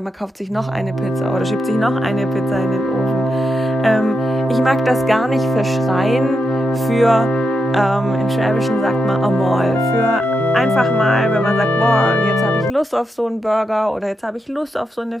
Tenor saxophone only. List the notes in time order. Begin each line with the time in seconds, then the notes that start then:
0.88 C4
2.09 C4
3.31 C4
4.49 C4
5.25 C4
5.64 C4
6.79 C4
7.98 C4
9.28 C4
10.20 C3
10.40 E3
10.63 G3
10.83 E3
11.04 C3
11.24 E3
11.43 G3
11.64 E3
11.84 C3
12.05 E3
12.24 G3
12.45 E3
12.66 G#2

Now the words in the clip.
man kauft sich noch eine Pizza oder schiebt sich noch eine Pizza in den Ofen. Ähm, ich mag das gar nicht verschreien für, ähm, im Schwäbischen sagt man Amol, für einfach mal, wenn man sagt, boah, und jetzt habe ich Lust auf so einen Burger oder jetzt habe ich Lust auf so eine